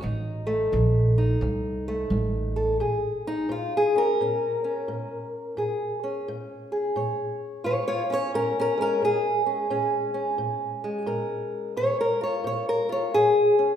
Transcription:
0.01 0.71 A1 medium
0.01 0.67 F2 medium
0.01 1.17 D#4 medium
0.47 1.86 A3 medium
0.72 1.40 A#1 medium
0.72 1.37 F2 medium
1.18 2.78 D#4 medium
1.41 2.09 C2 medium
1.41 2.07 F2 medium
1.88 2.79 A3 medium
2.10 2.78 A1 medium
2.10 2.76 F2 medium
2.56 2.78 A4 medium
2.80 3.45 A#2 medium
2.80 3.51 G#4 soft
3.27 3.50 D#4 medium
3.49 4.14 A#2 medium
3.49 3.74 F4 medium
3.77 3.98 G#4 medium
3.96 4.21 C#4 soft
3.96 6.05 A#4 medium
4.21 4.84 A#2 medium
4.21 4.64 C#4 soft
4.64 5.58 C#4 soft
4.88 5.53 A#2 medium
5.57 6.21 A#2 medium
5.57 6.72 G#4 soft
6.04 8.10 C#4 soft
6.28 6.92 A#2 medium
6.72 8.35 G#4 soft
6.96 7.60 A#2 medium
6.96 7.66 C#5 soft
7.64 8.29 A#2 medium
7.64 7.72 F4 medium
7.64 7.86 C#5 medium
7.88 8.01 F4 medium
7.88 8.11 C#5 medium
8.10 8.35 C#4 soft
8.10 8.35 C#5 medium
8.34 8.98 A#2 medium
8.34 8.57 C#4 medium
8.34 8.57 A#4 medium
8.60 8.80 C#4 medium
8.60 8.81 A#4 medium
8.78 10.83 G#3 soft
8.78 9.03 C#4 medium
8.82 9.04 A#4 medium
9.02 9.66 A#2 medium
9.02 11.07 G#4 medium
9.46 9.70 C#4 soft
9.70 10.35 A#2 medium
9.70 10.14 C#4 soft
10.14 12.20 C#4 soft
10.38 11.03 A#2 medium
10.84 13.58 G#3 soft
11.06 11.71 A#2 medium
11.06 11.77 A#4 soft
11.77 12.41 A#2 medium
11.77 12.00 C#5 medium
12.01 12.23 A#4 medium
12.21 12.88 F4 soft
12.21 12.46 C#5 medium
12.44 13.09 A#2 medium
12.44 12.69 C#5 medium
12.69 12.92 A#4 medium
12.89 13.14 F4 soft
12.89 13.15 C#5 medium
13.14 13.77 A#2 medium
13.14 13.77 G#4 medium
13.59 13.77 C#4 soft

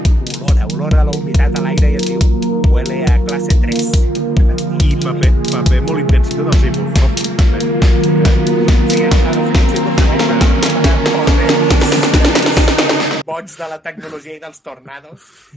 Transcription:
0.00 3.04 D#3 medium
0.00 3.04 F#3 medium
0.00 3.04 A#3 medium
0.00 6.49 F4 medium
0.00 4.76 A#4 medium
0.00 riser medium
0.05 kick medium
0.05 closed hi-hat medium
0.27 closed hi-hat soft
0.30 closed hi-hat medium
0.34 closed hi-hat medium
0.48 kick medium
0.48 closed hi-hat medium
0.70 closed hi-hat medium
0.91 kick loud
1.13 closed hi-hat medium
1.34 kick medium
1.34 closed hi-hat medium
1.56 closed hi-hat soft
1.78 kick medium
1.78 closed hi-hat medium
1.99 closed hi-hat medium
2.03 closed hi-hat medium
2.06 closed hi-hat medium
2.21 kick medium
2.21 closed hi-hat medium
2.42 closed hi-hat medium
2.64 kick medium
2.86 closed hi-hat medium
3.07 4.78 D3 medium
3.07 6.49 F3 medium
3.07 4.78 A#3 medium
3.07 kick loud
3.07 closed hi-hat medium
3.29 closed hi-hat soft
3.50 kick medium
3.50 closed hi-hat medium
3.72 closed hi-hat soft
3.76 closed hi-hat medium
3.79 closed hi-hat medium
3.94 kick medium
3.94 closed hi-hat medium
4.15 closed hi-hat medium
4.37 kick loud
4.58 closed hi-hat medium
4.80 6.51 C#3 medium
4.80 6.51 G#3 medium
4.80 6.51 G#4 medium
4.80 kick medium
4.80 closed hi-hat medium
4.91 closed hi-hat soft
5.02 closed hi-hat soft
5.23 kick loud
5.23 closed hi-hat medium
5.45 closed hi-hat soft
5.48 closed hi-hat medium
5.52 closed hi-hat medium
5.66 kick medium
5.66 closed hi-hat medium
5.88 closed hi-hat medium
6.09 kick medium
6.31 closed hi-hat medium
6.52 9.94 D#3 medium
6.52 9.94 F#3 medium
6.52 11.66 A#3 medium
6.52 12.96 F4 medium
6.52 11.67 A#4 medium
6.52 kick medium
6.52 snare soft
6.52 closed hi-hat medium
6.74 closed hi-hat soft
6.96 kick medium
6.96 snare soft
6.96 closed hi-hat medium
7.17 closed hi-hat medium
7.17 open hi-hat medium
7.24 closed hi-hat medium
7.39 kick loud
7.39 snare medium
7.39 closed hi-hat medium
7.60 closed hi-hat medium
7.82 kick loud
7.82 snare medium
8.04 closed hi-hat medium
8.25 kick loud
8.25 snare medium
8.25 closed hi-hat medium
8.47 closed hi-hat soft
8.68 kick loud
8.68 snare medium
8.68 closed hi-hat medium
8.90 closed hi-hat medium
8.90 open hi-hat medium
8.97 closed hi-hat medium
9.11 kick loud
9.11 snare medium
9.11 closed hi-hat medium
9.33 closed hi-hat soft
9.55 kick loud
9.55 snare medium
9.76 closed hi-hat medium
9.98 11.69 D3 medium
9.98 12.97 F3 medium
9.98 kick loud
9.98 snare medium
9.98 closed hi-hat medium
10.19 snare medium
10.19 closed hi-hat medium
10.41 kick loud
10.41 snare medium
10.41 closed hi-hat medium
10.63 snare medium
10.63 closed hi-hat medium
10.63 open hi-hat loud
10.70 closed hi-hat medium
10.84 kick loud
10.84 snare medium
10.84 closed hi-hat medium
11.06 snare medium
11.06 closed hi-hat soft
11.27 kick loud
11.27 snare medium
11.49 snare loud
11.49 closed hi-hat medium
11.70 12.99 C#3 medium
11.70 12.99 G#3 medium
11.70 12.99 G#4 medium
11.70 kick medium
11.70 snare medium
11.70 closed hi-hat medium
11.81 snare medium
11.81 closed hi-hat soft
11.92 snare loud
11.92 closed hi-hat medium
12.03 snare medium
12.14 kick loud
12.14 snare medium
12.14 closed hi-hat medium
12.25 snare medium
12.35 snare loud
12.35 closed hi-hat medium
12.35 open hi-hat loud
12.42 snare medium
12.42 closed hi-hat medium
12.57 kick loud
12.57 snare loud
12.57 closed hi-hat medium
12.68 snare medium
12.78 snare loud
12.78 closed hi-hat medium
12.89 snare medium
13.00 snare medium
13.11 snare medium

